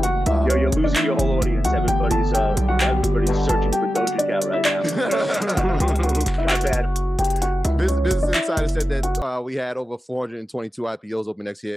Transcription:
<<
  \new Staff \with { instrumentName = "Grand piano" } { \time 4/4 \key fis \phrygian \tempo 4 = 130 <fis' fis''>8 <e' e''>8 <cis' cis''>8. <d' d''>16 <e' e''>4. <fis' fis''>8 | <g' g''>8 <a' a''>8 <g' g''>8. <fis' fis''>16 <g' g''>4. <a' a''>8 | <g' g''>8 <fis' fis''>8 <d' d''>8. <e' e''>16 <d' d''>4 <cis' cis''>8 r8 | <fis' fis''>8 <g' g''>8 <fis' fis''>8. <e' e''>16 <fis' fis''>4. <g' g''>8 |
<fis' fis''>8 <e' e''>8 <cis' cis''>8. <d' d''>16 <e' e''>4. <fis' fis''>8 | }
  \new Staff \with { instrumentName = "Ambient pad" } { \clef bass \time 4/4 \key fis \phrygian << { <e a>1 | <d g g'>1~ | <d g g'>1 | r1 |
r1 | } \\ { b1~ | b1~ | b1 | r1 |
r1 | } >> }
  \new Staff \with { instrumentName = "Brass ensemble" } { \clef bass \time 4/4 \key fis \phrygian r1 | r2. <g, b, d>4 | r1 | r1 |
r1 | }
  \new Staff \with { instrumentName = "808-style bass" } { \clef bass \time 4/4 \key fis \phrygian fis,,8 cis,4 fis,,8 r8 fis,,8 fis,,8 cis,16 fis,,16 | g,,8 g,,8. fis,,16 b,,4 g,,4 g,,8 | r1 | fis,,8 cis,4 fis,,4 fis,,4 fis,,8~ |
fis,,8 cis,4 fis,,8 r8 fis,,4. | }
  \new DrumStaff \with { instrumentName = "Drums" } \drummode { \time 4/4 hh8 hh8 hh8 hh8 <hc hh>8 hh8 hh8 hh8 | hh8 hh8 hh8 hh8 <hc hh>8 hh8 hh8 hh8 | hh8 <hh hho>16 hh16 hh8 hh8 <hc hh>8 hh8 \tuplet 3/2 { hh16 r16 r16 hh16 hh16 hh16 } | \tuplet 3/2 { hh16 r16 r16 hh16 hh16 hh16 } hh32 hh32 hh32 hh32 hh8 <hc hh>32 hh32 hh32 hh32 hh8 hh8 hh32 hh32 hh32 hh32 |
hh8 hh8 hh8 hh8 <hc hh>8 hh16 hh16 hh8 hh16 hh16 | }
>>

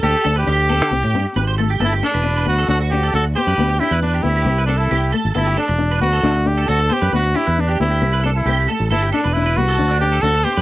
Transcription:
<<
  \new Staff \with { instrumentName = "Clean electric guitar" } { \time 4/4 \key g \major \tempo 4 = 135 g'8 a'16 b'16 g'8 a'8 r16 g'8 r16 b'16 c''16 a'16 g'16 | a'16 g'16 a'16 b'8 b'8 a'8 fis'8 a'16 fis'16 r16 c''16 b'16~ | b'16 g'16 g'16 b'8 g'8 g'8 b'16 a'8 g'8 a'8 | a'16 g'16 a'16 r8 b'8 a'8 r8 a'16 fis'16 a'16 c''16 b'16~ |
b'16 r16 g'16 b'8 g'8 g'8 b'16 a'8 g'8 a'8 | a'16 g'16 a'16 b'8 b'8 a'8 d'8 a'16 fis'16 a'16 c''16 b'16 | }
  \new Staff \with { instrumentName = "Trumpet" } { \time 4/4 \key g \major a'8. g'2~ g'8. r8 | e'8 d'4 fis'8 fis'8 g'8 a'8 g'8~ | g'8 e'8 d'8 e'4 d'16 e'8. r8 | e'8 d'4 fis'4 g'8 a'8 g'8 |
fis'8 e'8 d'8 e'4 d'16 e'8. r8 | e'8 d'8 e'8 fis'4 g'8 a'8 g'8 | }
  \new Staff \with { instrumentName = "Nylon-string guitar" } { \time 4/4 \key g \major r8 d'8 d'8 b8 c'8 c'8 c'8 a8 | b8 d'8 d'8 b8 d'8 d'8 d'8 b8 | b8 d'8 d'8 b8 c'8 c'8 c'8 a8 | b8 d'8 d'8 b8 d'8 d'8 d'8 b8 |
b8 d'8 d'8 b8 c'8 c'8 c'8 a8 | b8 d'8 d'8 b8 d'8 d'8 d'8 b8 | }
  \new Staff \with { instrumentName = "Fingered electric bass" } { \clef bass \time 4/4 \key g \major d,16 r16 d,8 d,8. d16 c,16 a,16 g,16 r16 aes,,4 | g,,8 r16 e,,8. d,8 d,4 d,8 r16 fis,16 | d,8 r16 e,8. d,8 c,4 c,8 r16 aes,,16 | g,,8 r16 e,,8. d,8 d,4 d,8 r16 fis,16 |
d,8 r16 e,8. d,8 c,4 c,8 r16 a,,16 | g,,8 r16 e,,8. c,8 d,4 d,8 r16 fis,16 | }
>>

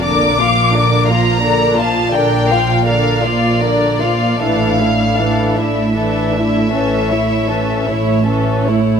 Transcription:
<<
  \new Staff \with { instrumentName = "Violin section" } { \time 12/8 \key a \phrygian \tempo 4. = 52 d'''4. bes''4 a''8 g''4 f''8 d''4. | f''4. e''1 r8 | }
  \new Staff \with { instrumentName = "Violin section" } { \time 12/8 \key a \phrygian <bes' d''>8 <f' f''>8 <bes' d''>8 <f' f''>8 <bes' d''>8 <f' f''>8 <bes' d''>8 <f' f''>8 <bes' d''>8 <f' f''>8 <bes' d''>8 <f' f''>8 | <e' a'>8 <d' e'>8 <e' a'>8 <d' e'>8 <e' a'>8 <d' e'>8 <cis' a'>8 <e' cis''>8 <cis' a'>8 <e' cis''>8 <cis' a'>8 <e' cis''>8 | }
  \new Staff \with { instrumentName = "Viola section" } { \time 12/8 \key a \phrygian <d d'>8 <f bes>8 <d d'>8 <f bes>8 <d d'>8 <f bes>8 <d d'>8 <f bes>8 <d d'>8 <f bes>8 <d d'>8 <f bes>8 | <e d'>8 <a e'>8 <e d'>8 <a e'>8 <e d'>8 <a e'>8 <e cis'>8 <a e'>8 <e cis'>8 <a e'>8 <e cis'>8 <a e'>8 | }
  \new Staff \with { instrumentName = "Cello section" } { \clef bass \time 12/8 \key a \phrygian bes,4. bes,4. bes,4. bes,4. | a,4. a,4. a,4. a,4. | }
  \new Staff \with { instrumentName = "Double bass section" } { \clef bass \time 12/8 \key a \phrygian bes,,4. bes,,4. bes,,4. bes,,4. | a,,4. a,,4. a,,4. a,,4. | }
>>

